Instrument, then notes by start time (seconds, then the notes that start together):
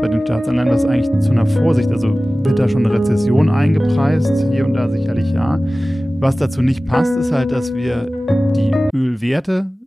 tine electric piano
Already playing: D#4 D#5
0.67 C#4 C#5
1.13 G#2 F#3 B3
1.56 B3 B4
2.45 G#3 G#4
2.90 G#3 G#4
3.37 G#2 E3 B3
3.80 B3 B4
4.25 C#4 C#5
5.16 F#2 E3 A#3
6.94 B3 B4
8.28 G#2 F#3 B3 C#4 C#5
8.73 D#4 D#5